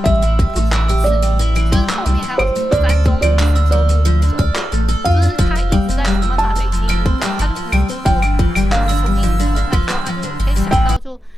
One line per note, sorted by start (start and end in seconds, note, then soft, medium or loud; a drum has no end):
0.04 0.47 A1 loud
0.04 0.21 G3 loud
0.04 1.01 E5 loud
0.04 0.15 E6 medium
0.04 kick loud
0.04 shaker medium
0.22 0.38 E3 medium
0.22 closed hi-hat soft
0.22 shaker medium
0.39 0.54 G3 medium
0.39 kick loud
0.55 1.81 A1 medium
0.55 0.71 A3 medium
0.55 shaker medium
0.72 0.88 E3 medium
0.72 0.87 E6 medium
0.72 clap medium
0.72 shaker medium
0.88 1.04 G4 medium
0.88 1.05 E6 loud
0.88 closed hi-hat medium
0.88 shaker medium
1.04 1.21 A3 medium
1.04 2.01 D5 loud
1.22 1.37 G3 loud
1.22 closed hi-hat medium
1.22 shaker medium
1.39 1.54 E3 loud
1.39 shaker medium
1.55 1.71 E3 medium
1.55 closed hi-hat medium
1.55 claves medium
1.55 shaker medium
1.72 1.88 G3 loud
1.72 1.88 C6 medium
1.72 kick loud
1.88 2.04 A3 medium
1.88 2.05 E6 medium
1.88 clap medium
1.88 closed hi-hat medium
1.88 shaker medium
2.06 2.17 C2 medium
2.06 2.21 G3 medium
2.06 shaker medium
2.22 2.38 E3 medium
2.22 closed hi-hat soft
2.22 shaker soft
2.38 2.51 G1 medium
2.38 2.54 G3 medium
2.38 2.70 C5 medium
2.38 claves medium
2.55 2.71 A3 medium
2.55 closed hi-hat medium
2.55 shaker medium
2.71 3.14 D2 medium
2.71 2.87 D3 medium
2.71 3.18 D5 loud
2.71 2.82 F6 medium
2.71 kick loud
2.71 shaker medium
2.89 3.04 A4 loud
2.89 closed hi-hat medium
2.89 claves medium
2.89 shaker medium
3.06 3.21 A3 medium
3.06 kick loud
3.21 4.31 D2 medium
3.21 3.37 F3 loud
3.21 3.69 D5 loud
3.21 closed hi-hat medium
3.21 claves medium
3.21 shaker medium
3.38 3.54 D3 loud
3.38 3.55 F6 medium
3.38 clap medium
3.38 shaker medium
3.55 3.71 D3 medium
3.55 3.71 E6 loud
3.55 closed hi-hat medium
3.55 shaker soft
3.66 closed hi-hat soft
3.71 3.87 F3 loud
3.71 4.68 D5 medium
3.77 closed hi-hat soft
3.89 4.04 A3 medium
3.89 closed hi-hat medium
3.89 shaker medium
4.05 4.20 F3 loud
4.05 shaker medium
4.22 4.38 D3 medium
4.22 closed hi-hat medium
4.22 shaker soft
4.38 4.50 D2 medium
4.38 4.54 D5 loud
4.38 4.54 F6 medium
4.38 kick loud
4.55 4.71 A4 medium
4.55 4.65 F6 medium
4.55 clap medium
4.55 closed hi-hat medium
4.55 shaker medium
4.72 4.95 A1 medium
4.72 4.87 A3 medium
4.72 shaker medium
4.88 5.04 A4 loud
4.88 4.98 E6 medium
4.88 closed hi-hat soft
4.88 shaker medium
5.04 5.29 F2 loud
5.04 5.21 F4 loud
5.04 6.43 F5 medium
5.04 5.22 F6 medium
5.04 kick medium
5.22 5.37 D4 medium
5.22 closed hi-hat medium
5.22 shaker medium
5.38 5.81 F1 loud
5.38 10.96 E3 medium
5.38 5.54 F3 loud
5.38 10.96 E6 medium
5.38 5.48 F6 medium
5.38 kick loud
5.38 shaker medium
5.55 5.71 F3 medium
5.55 closed hi-hat soft
5.55 shaker medium
5.72 5.87 G3 loud
5.72 kick loud
5.88 7.14 F1 medium
5.88 6.04 C4 medium
5.88 closed hi-hat medium
5.88 shaker medium
6.05 6.21 G3 loud
6.05 6.21 F6 medium
6.05 clap medium
6.05 shaker medium
6.13 closed hi-hat medium
6.22 6.38 F3 medium
6.22 6.38 E6 loud
6.22 shaker soft
6.38 6.54 G3 medium
6.38 8.01 A5 loud
6.55 6.71 C4 medium
6.55 closed hi-hat medium
6.55 shaker medium
6.72 6.87 F3 medium
6.72 shaker medium
6.88 7.04 F3 loud
6.88 6.98 F6 loud
6.88 closed hi-hat medium
6.88 claves medium
6.88 shaker soft
7.06 7.21 C4 medium
7.06 7.22 C6 medium
7.06 kick loud
7.22 7.37 G3 loud
7.22 7.38 F6 medium
7.22 clap medium
7.22 closed hi-hat medium
7.22 shaker medium
7.39 7.51 G1 medium
7.39 7.54 F3 loud
7.39 shaker medium
7.55 7.71 F3 medium
7.55 closed hi-hat soft
7.55 shaker soft
7.72 7.84 C2 medium
7.72 7.88 G3 medium
7.72 claves medium
7.88 8.04 C4 medium
7.88 closed hi-hat medium
7.88 shaker medium
8.05 8.48 G1 loud
8.05 8.21 F3 loud
8.05 8.68 G5 loud
8.05 8.15 F6 medium
8.05 kick loud
8.05 shaker medium
8.22 8.38 D3 medium
8.22 closed hi-hat soft
8.22 claves medium
8.22 shaker medium
8.39 8.54 F3 medium
8.39 kick loud
8.55 9.64 G1 medium
8.55 8.71 G3 medium
8.55 closed hi-hat medium
8.55 claves medium
8.55 shaker medium
8.72 8.88 D3 medium
8.72 9.68 F5 medium
8.72 8.88 F6 medium
8.72 clap medium
8.72 shaker medium
8.88 9.04 D3 loud
8.88 9.04 E6 loud
8.88 closed hi-hat medium
8.88 shaker soft
9.06 9.21 G3 medium
9.23 9.38 F3 loud
9.23 closed hi-hat medium
9.23 shaker medium
9.39 9.54 D3 loud
9.39 shaker medium
9.55 9.71 D3 medium
9.55 9.65 F6 loud
9.55 closed hi-hat medium
9.55 shaker soft
9.72 9.84 G1 medium
9.72 9.88 F3 loud
9.72 9.88 C6 medium
9.72 kick loud
9.89 10.04 G3 medium
9.89 10.05 F6 medium
9.89 clap medium
9.89 closed hi-hat medium
9.89 shaker medium
10.06 10.21 F3 medium
10.06 shaker medium
10.23 10.39 D3 medium
10.23 closed hi-hat soft
10.23 shaker soft
10.39 10.62 G1 loud
10.39 10.54 F3 medium
10.55 10.71 G3 medium
10.55 closed hi-hat medium
10.55 shaker medium
10.71 10.96 A1 loud
10.71 10.88 E3 medium
10.71 10.96 G5 loud
10.71 10.82 E6 medium
10.71 kick loud
10.71 shaker medium
10.89 10.96 E3 loud
10.89 closed hi-hat medium
10.89 shaker medium